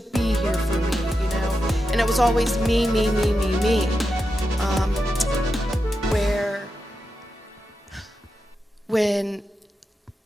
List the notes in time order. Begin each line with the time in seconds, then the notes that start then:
0.13 A1 C#3 A3 B3 C#4 E4 G#4 B4 C#5, kick, closed hi-hat
0.35 closed hi-hat
0.45 E5
0.54 closed hi-hat
0.71 A3 C#4 E4 G#4, closed hi-hat
0.75 B4
0.92 snare, closed hi-hat
1.03 E5
1.12 A1 A3 E4 G#4 B4 E5, kick, closed hi-hat
1.31 A1 A3 E4 G#4 B4 C#5, closed hi-hat
1.50 open hi-hat
1.67 F#1 E3 G3 A#3 C#4 E4 F#4 C#5, kick, closed hi-hat
1.71 A#4
1.89 C#5, closed hi-hat
2.08 closed hi-hat
2.18 A#4
2.25 G3 C#4 E4 F#4, closed hi-hat
2.29 A#4
2.46 C#5, snare, closed hi-hat
2.65 F#1 G3 E4 F#4 A#4 E5, kick, closed hi-hat
2.76 E5
2.85 F#1 G3 E4 F#4 A#4 C#5, closed hi-hat
3.04 F#5, open hi-hat
3.21 B1 D3 A3 B3 D4 F#4 B4 C#5 D5, kick, closed hi-hat
3.25 B4
3.42 closed hi-hat
3.53 F#5
3.62 closed hi-hat
3.79 A3 D4 F#4 B4 C#5, closed hi-hat
4.00 snare, closed hi-hat
4.10 F#5
4.19 B1 A3 D4 F#4 B4 D5, kick, closed hi-hat
4.38 B1 A3 D4 F#4 B4 C#5, closed hi-hat
4.58 open hi-hat
4.75 E1 A3 D4 E4 F#4 B4, kick, closed hi-hat
4.79 B4
4.96 D5, closed hi-hat
5.15 closed hi-hat
5.26 C#5
5.33 A3 D4 E4 F#4 B4, closed hi-hat
5.54 B4, snare, closed hi-hat
5.73 kick, closed hi-hat
5.83 A4
5.92 closed hi-hat
6.03 E1 A3 E4 F#4 B4 E5
6.09 A1 C#3 A3 B3 C#4 E4 G#4 A4 B4 C#5, kick, crash
6.13 G#4 B4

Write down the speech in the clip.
be here for me, you know? And it was always me, me, me, me, me um, where when